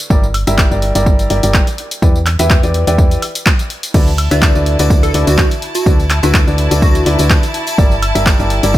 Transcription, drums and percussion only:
0.10 kick, tambourine
0.23 tambourine
0.34 open hi-hat, high woodblock
0.47 closed hi-hat, tambourine
0.58 kick, clap, tambourine
0.72 tambourine
0.82 open hi-hat
0.95 closed hi-hat, tambourine
1.06 kick, tambourine
1.19 closed hi-hat, tambourine
1.30 open hi-hat
1.43 closed hi-hat, tambourine
1.54 kick, clap, tambourine
1.67 closed hi-hat, tambourine
1.78 open hi-hat
1.91 closed hi-hat, tambourine
2.02 kick, tambourine
2.16 tambourine
2.26 clap, open hi-hat, high woodblock
2.39 closed hi-hat, tambourine
2.50 kick, clap, tambourine
2.63 closed hi-hat, tambourine
2.74 open hi-hat
2.87 closed hi-hat, tambourine
2.98 kick, tambourine
3.11 closed hi-hat, tambourine
3.22 open hi-hat, high woodblock
3.35 closed hi-hat, tambourine
3.46 kick, clap, tambourine
3.59 closed hi-hat, tambourine
3.70 open hi-hat
3.83 closed hi-hat, tambourine
3.94 kick, tambourine, crash
4.07 tambourine
4.18 open hi-hat, high woodblock
4.31 closed hi-hat, tambourine
4.42 kick, clap, tambourine
4.55 tambourine
4.66 open hi-hat
4.79 closed hi-hat, tambourine
4.90 kick, tambourine
5.03 closed hi-hat, tambourine
5.14 open hi-hat
5.27 closed hi-hat, tambourine
5.38 kick, clap, tambourine
5.51 closed hi-hat, tambourine
5.62 open hi-hat
5.75 closed hi-hat, tambourine
5.86 kick, tambourine
6.00 tambourine
6.10 clap, open hi-hat, high woodblock
6.23 closed hi-hat, tambourine
6.34 kick, clap, tambourine
6.47 tambourine
6.58 open hi-hat
6.71 closed hi-hat, tambourine
6.82 kick, tambourine
6.95 closed hi-hat, tambourine
7.06 open hi-hat
7.19 closed hi-hat, tambourine
7.30 kick, clap, tambourine
7.43 closed hi-hat, tambourine
7.54 open hi-hat
7.67 closed hi-hat, tambourine
7.78 kick, tambourine
7.91 tambourine
8.02 open hi-hat, high woodblock
8.15 closed hi-hat, tambourine
8.26 kick, clap, tambourine
8.40 tambourine
8.50 open hi-hat
8.63 closed hi-hat, tambourine
8.74 kick, tambourine

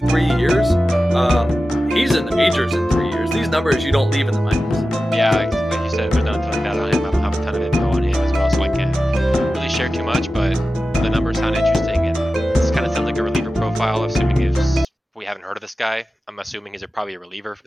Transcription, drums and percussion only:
0.08 high bongo, high conga, claves, maracas
0.29 high conga, maracas
0.49 high bongo, high conga, claves, maracas
0.69 high bongo, maracas
0.89 high bongo, high conga, maracas
1.09 high bongo, high conga, maracas
1.29 high bongo, low bongo, high conga, claves, maracas
1.49 high bongo, high conga, maracas
1.70 high bongo, high conga, maracas
1.90 high conga, claves, maracas
2.10 high bongo, high conga, maracas
2.31 high conga, maracas
2.50 high bongo, high conga, maracas
2.71 high conga, claves, maracas
2.91 high bongo, low bongo, high conga, maracas
3.11 maracas
3.31 high bongo, high conga, claves, maracas
3.52 high conga, maracas
3.72 high bongo, high conga, claves, maracas
3.92 high bongo, maracas
4.12 high bongo, high conga, maracas
4.32 high bongo, high conga, maracas
4.51 high bongo, high conga, claves, maracas
4.71 low bongo, high conga, maracas
4.91 high bongo, high conga, maracas
5.13 high conga, claves, maracas
5.31 high bongo, high conga, maracas
5.52 high conga, maracas
5.71 high bongo, high conga, maracas
5.92 high conga, claves, maracas
6.11 high bongo, low bongo, high conga, maracas
6.33 maracas
6.52 high bongo, high conga, claves, maracas
6.73 high conga, maracas
6.92 high bongo, high conga, claves, maracas
7.13 high bongo, maracas
7.33 high bongo, high conga, maracas
7.53 high bongo, high conga, maracas
7.73 high bongo, low bongo, high conga, claves, maracas
7.92 high bongo, high conga, maracas
8.13 high bongo, high conga, maracas
8.34 high conga, claves, maracas
8.53 high bongo, high conga, maracas
8.73 high conga, maracas
8.93 high bongo, high conga, maracas
9.13 high conga, claves, maracas
9.34 high bongo, low bongo, high conga, maracas
9.55 maracas
9.74 high bongo, high conga, claves, maracas
9.95 high conga, maracas
10.14 high bongo, high conga, claves, maracas
10.35 high bongo, maracas
10.54 high bongo, high conga, maracas
10.75 high bongo, high conga, maracas
10.94 high bongo, low bongo, high conga, claves, maracas
11.15 high bongo, high conga, maracas
11.35 high bongo, high conga, maracas
11.55 high conga, claves, maracas
11.75 high bongo, high conga, maracas
11.95 high conga, maracas
12.15 high bongo, high conga, maracas
12.35 high conga, claves, maracas
12.55 high bongo, low bongo, high conga, maracas
12.75 high conga, maracas
12.95 high bongo, high conga, claves, maracas
13.15 high conga, maracas
13.35 high bongo, high conga, claves, maracas
13.55 high bongo, maracas
13.75 high bongo, high conga, maracas
13.95 high bongo, high conga, maracas
14.15 high bongo, low bongo, high conga, claves, maracas
14.36 high bongo, high conga, maracas
14.55 high bongo, maracas
14.76 high conga, claves, maracas

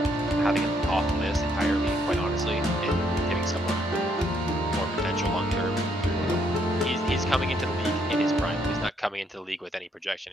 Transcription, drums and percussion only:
0.05 kick, ride
0.19 ride
0.31 kick, ride
0.57 snare, clap, ride
0.83 kick, ride
0.97 snare
1.09 kick, ride
1.35 kick, ride
1.49 ride
1.61 snare, clap, ride
1.87 kick, open hi-hat, ride
2.13 kick, hi-hat pedal, ride
2.39 ride
2.65 snare, clap, ride
2.91 kick, ride
3.17 kick, ride
3.43 ride
3.57 ride
3.69 snare, clap, ride
3.95 ride
4.21 kick, ride
4.34 ride
4.48 ride
4.73 snare, clap, ride
4.99 kick, ride
5.13 snare
5.25 kick, ride
5.51 kick, ride
5.77 snare, clap, ride
6.04 kick, ride
6.29 ride
6.56 ride
6.82 snare, clap, ride
7.08 kick, ride
7.34 kick, ride
7.60 ride
7.86 snare, clap, ride
8.12 ride
8.38 kick, ride
8.64 kick, ride

